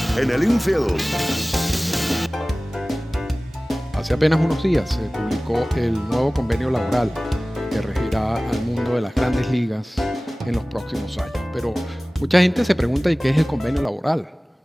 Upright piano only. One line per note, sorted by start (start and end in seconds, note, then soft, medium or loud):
0.00 0.31 C5 medium
0.00 0.30 F5 medium
0.08 0.69 A2 medium
0.33 0.49 G5 medium
0.33 0.48 C#6 medium
0.49 0.72 A#5 medium
0.49 0.72 E6 medium
0.74 1.12 G5 medium
0.74 1.11 C#6 medium
0.90 1.50 D3 medium
1.13 1.24 D4 medium
1.13 1.24 F4 medium
1.13 1.24 A4 medium
1.13 1.24 C5 medium
1.13 1.24 F5 loud
1.53 1.64 D4 medium
1.53 1.64 F4 medium
1.53 1.64 A4 medium
1.53 1.64 C5 loud
1.53 1.64 G5 loud
1.93 2.04 D4 medium
1.93 2.04 F4 medium
1.93 2.04 A4 medium
1.93 2.04 C5 medium
1.93 2.04 F5 loud
2.33 2.39 D4 medium
2.33 2.39 F4 medium
2.33 2.39 A4 medium
2.33 2.39 C5 medium
2.33 2.39 G5 loud
2.41 2.49 D4 medium
2.41 2.49 F4 medium
2.41 2.49 A4 medium
2.41 2.49 C5 medium
2.41 2.49 D5 medium
2.49 3.09 G2 medium
2.73 2.84 D4 medium
2.73 2.84 F4 medium
2.73 2.84 G4 medium
2.73 2.84 B4 medium
2.73 2.84 F5 medium
3.14 3.25 D4 loud
3.14 3.25 F4 medium
3.14 3.25 G4 medium
3.14 3.25 B4 medium
3.14 3.25 F5 loud
3.55 3.70 E5 medium
3.55 3.70 A5 medium
3.70 3.93 F5 medium
3.70 3.93 B5 medium
3.94 4.33 D5 medium
3.94 4.32 G5 medium
4.10 4.70 D3 medium
4.34 4.45 D4 medium
4.34 4.45 F4 medium
4.34 4.45 A4 medium
4.34 4.45 C5 medium
4.34 4.45 F5 loud
4.51 4.74 G5 medium
4.51 4.73 C6 medium
4.74 5.13 C5 medium
4.74 5.13 F5 medium
4.90 5.50 B2 medium
5.14 5.25 D#4 medium
5.14 5.25 F#4 medium
5.14 5.25 A4 medium
5.14 5.25 B4 medium
5.14 5.25 F#5 medium
5.54 5.60 D#4 medium
5.54 5.60 F#4 medium
5.54 5.60 A4 medium
5.54 5.60 B4 medium
5.54 5.60 F#5 loud
5.63 5.71 D#4 medium
5.63 5.71 F#4 medium
5.63 5.71 A4 medium
5.63 5.71 B4 medium
5.63 5.71 F#5 medium
5.70 6.31 E3 medium
5.95 6.11 B5 medium
5.95 6.11 E6 medium
6.10 6.34 A5 medium
6.10 6.33 D6 medium
6.34 6.74 E5 medium
6.34 6.73 B5 medium
6.52 7.12 E3 medium
6.75 6.86 D4 loud
6.75 6.86 F4 medium
6.75 6.86 G#4 medium
6.75 6.86 B4 medium
6.75 6.87 E5 loud
6.75 6.91 G#5 medium
6.92 7.23 E5 medium
7.16 7.21 D4 loud
7.16 7.21 F4 medium
7.16 7.21 G#4 medium
7.16 7.21 B4 medium
7.16 7.21 D5 loud
7.24 7.32 D4 medium
7.24 7.32 F4 medium
7.24 7.32 G#4 medium
7.24 7.32 B4 medium
7.24 7.32 E5 medium
7.32 7.92 A2 medium
7.56 7.67 C4 medium
7.56 7.67 E4 medium
7.56 7.67 G4 medium
7.56 7.67 A4 medium
7.56 7.67 E5 loud
7.96 8.07 C4 medium
7.96 8.07 E4 medium
7.96 8.07 G4 medium
7.96 8.07 A4 medium
7.96 8.07 E5 loud
8.36 8.47 C4 medium
8.36 8.47 E4 medium
8.36 8.47 G4 medium
8.36 8.47 A4 medium
8.36 8.47 G5 loud
8.77 8.82 C4 medium
8.77 8.82 E4 medium
8.77 8.82 G4 medium
8.77 8.82 A4 medium
8.77 8.82 B4 loud
8.86 8.93 C4 medium
8.86 8.93 E4 medium
8.86 8.93 G4 medium
8.86 8.93 A4 medium
8.86 8.93 E5 medium
9.18 9.28 D4 loud
9.18 9.28 F4 loud
9.18 9.29 G4 loud
9.18 9.29 B4 loud
9.18 9.29 F5 loud
9.34 9.50 D4 loud
9.34 9.50 F4 loud
9.34 9.50 G4 medium
9.34 9.50 B4 medium
9.34 9.50 F5 medium
9.98 10.09 D4 loud
9.98 10.09 F4 loud
9.98 10.09 G4 loud
9.98 10.09 B4 loud
9.98 10.09 F5 loud
10.54 11.15 E3 medium
10.54 11.15 B3 soft
10.54 11.16 D4 medium
10.80 11.21 B4 medium
11.19 11.35 D5 loud
11.34 12.11 E3 medium
11.34 12.11 A#3 medium
11.34 12.12 D4 medium
11.34 11.72 C5 loud
11.74 11.97 A#4 medium
12.38 13.72 G3 medium
12.38 13.73 A3 soft
12.38 13.73 E4 medium
13.20 13.62 C5 medium
13.60 13.77 E5 loud
13.76 13.85 F#3 medium
13.76 13.85 C4 soft
13.76 13.85 E4 medium
13.76 13.85 D5 medium